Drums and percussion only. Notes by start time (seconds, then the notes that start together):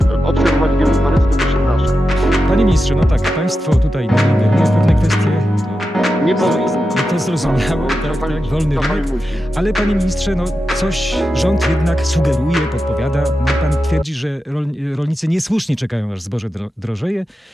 0.00 kick, shaker
0.47 clap, shaker
0.85 cross-stick, shaker
0.93 shaker
1.09 cross-stick
1.17 kick
1.32 shaker
1.40 clap, shaker
1.56 cross-stick
1.87 shaker
2.10 clap
2.33 clap, shaker
2.71 kick, shaker
2.80 shaker
3.02 kick, cross-stick
3.18 shaker
3.26 clap, shaker
3.49 cross-stick
3.72 kick, shaker
4.18 clap, shaker
4.57 cross-stick, shaker
4.65 shaker
4.81 cross-stick
4.88 kick
5.04 shaker
5.12 clap, shaker
5.27 cross-stick
5.58 shaker
5.81 clap
6.05 clap, shaker
6.43 cross-stick, shaker
6.51 shaker
6.67 cross-stick
6.74 cross-stick
6.90 shaker
6.98 clap, shaker
7.21 cross-stick
7.36 shaker
7.67 cabasa
7.90 clap
8.14 cabasa
8.60 cabasa
8.83 clap
9.07 cabasa
9.53 cabasa
9.76 clap
10.00 cabasa
10.46 cabasa
10.70 clap
10.94 cabasa
11.39 cabasa
11.63 clap
11.86 cabasa
12.33 cabasa
12.55 clap
12.79 cabasa
13.25 cabasa
13.48 clap
13.72 cabasa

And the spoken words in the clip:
obserwować giełdę paryską niż te nasze. Panie ministrze, no tak, państwo tutaj nie ingeruje w pewne kwestie, to Nie powinno. to zrozumiałe, tak, czasami- tak, wolny rynek. Ale panie ministrze, no coś rząd jednak sugeruje, podpowiada. No, pan twierdzi, że rol, rolnicy niesłusznie czekają, aż zboże dro, drożeje,